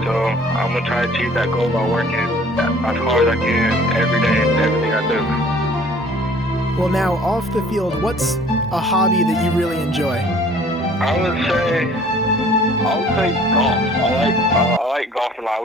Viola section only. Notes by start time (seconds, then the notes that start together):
0.25 C4
0.54 A#3
0.85 F3 A3
1.00 A3
1.15 C4
1.29 F4
1.44 C4
1.58 A3
1.74 F3 A#3
1.88 A#3
2.02 D4
2.16 F4
2.31 D4
2.45 A#3
2.58 A#3
2.73 C4
2.86 E4
3.01 G4
3.14 E4
3.28 C4
3.43 F3 A3
3.57 A3
3.71 C4
3.85 F4
3.99 C4
4.14 A3
4.28 A3
4.42 C4
4.56 D#4
4.71 F4
4.86 D#4
5.01 C4
5.15 F3 A#3
5.29 A#3
5.45 D4
5.61 F4
5.76 D4
5.91 A#3
6.07 G3
6.23 C4
6.38 E4
6.53 G4
6.68 E4
6.84 C4
6.99 A3
7.30 G3
7.60 F3
7.90 D3
8.20 C3
8.48 A3
8.78 A3
9.37 F3
9.65 E3
9.95 G3
10.24 F3
10.52 E3
10.82 G3
11.11 E3
11.38 C4 A4
11.53 C4
11.67 A3
11.80 C4
11.94 C4
12.08 A3
12.23 C4
12.38 C4
12.52 A3
12.66 C4
12.81 C4
13.09 C4
13.23 C4
13.38 A3
13.52 C4
13.66 C4
13.80 A3
13.94 C4
14.08 C4
14.23 A3
14.37 C4
14.52 C4